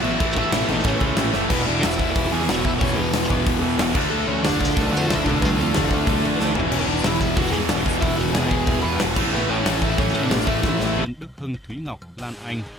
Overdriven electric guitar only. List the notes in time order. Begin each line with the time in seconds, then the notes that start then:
0.03 E4 E5
0.38 E4 E5
0.69 D#4 D#5
0.85 C#4 C#5
1.50 B3 B4
1.66 D4 D5
1.84 E4 E5
1.99 E4 E5
2.32 G#4 G#5
2.49 F#4 F#5
2.65 E4 E5
2.79 C#4 C#5
2.96 B3 B4
4.10 A3 A4
4.27 C#4 C#5
4.43 D4 D5
4.60 D4 D5
4.92 F#4 F#5
5.09 E4 E5
5.24 D4 D5
5.42 B3 B4
5.59 A3 A4
6.71 C#4 C#5
6.87 D4 D5
7.04 E4 E5
7.21 E4 E5
7.36 F#4 F#5
7.51 G#4 G#5
8.01 E4 E5
8.16 F#4 F#5
8.32 G#4 G#5
8.49 G#4 G#5
8.82 B4 B5
9.35 B3 B4
9.51 C#4 C#5
9.84 E4 E5
9.89 E4 E5
9.98 C#4 C#5
10.24 D4 D5
10.47 E4 E5